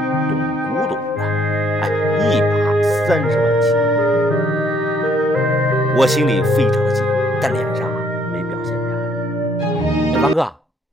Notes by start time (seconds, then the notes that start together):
Already playing: D#3 G3 C4 D#4 G4 C5 G5
0.13 D#3
0.30 D#4
0.47 G4
0.65 C5
0.83 D#4
1.00 C4
1.15 G#2 G#4 C5 D#5
1.32 G#3
1.49 D#4
1.68 G#4
1.86 G#3 A#4
2.03 D#3
2.20 G#2 G#4
2.36 G#3
2.54 D#4
2.72 G#4
2.89 G#3 C5
3.07 D#3
3.23 A#2 A#4 D5
3.41 G#3
3.59 D4
3.77 F4
3.95 G#3 G#4
4.13 F3
4.29 D#3 D#4 G4 D#5
4.46 D#4
4.64 G4
4.82 D#4
5.00 G3 A#4
5.18 D#4
5.34 C3 C5
5.52 G3
5.70 D#4 G4
5.89 G4
6.06 G3 A#4
6.23 C4
6.40 G#2 G#4 C5
6.58 G3
6.77 D#4
6.95 C5
7.14 G3 G4
7.33 D#3
7.50 A#2 G4 A#4 D#5
7.68 F3
7.88 D#4
8.08 A#4
8.27 F3 F4
8.46 A#3
8.65 A#2 D5
8.84 F3
9.03 D4
9.23 A#4
9.42 F3
9.61 D#3 A#3 G#4 G#5
9.65 G3
9.70 D#4
9.74 D#2 A#4 D#5
9.79 D#4
10.14 A#3 D#4 G4 A#4 A#5